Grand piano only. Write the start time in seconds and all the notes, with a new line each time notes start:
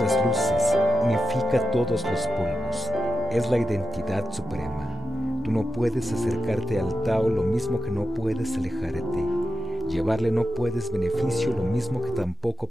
Already playing: A1 A2 G3 A4 D5 F5 A5
0.00 A3
0.09 G4 C5 E5 G5
0.18 C4
0.35 E4 A4 D5 F5 A5
0.56 C4
0.72 A3 G4 C5 E5 G5
0.93 E4
1.12 C4 A4 D5 F5 A5
1.36 A3
1.57 G3 A4 C5 E5
1.83 E3
2.04 G1 G2 A4 D5 F5 A5
2.29 G3
2.52 A3
2.74 C4
2.93 F4 G4 C5 E5 G5
3.17 C4
3.38 A3
3.59 F4
3.80 C4
4.01 A3
4.23 G3
4.45 D3
4.52 C2 G3
4.57 A3 D4
4.62 E4
6.02 A#1 A#3
6.06 C4 D4
6.12 F4
6.73 C2 G3
6.78 B3 E4
8.93 D2 G3
8.98 C4 D4
9.03 E4
11.14 A#1 G3
11.18 C4 D4
11.23 F4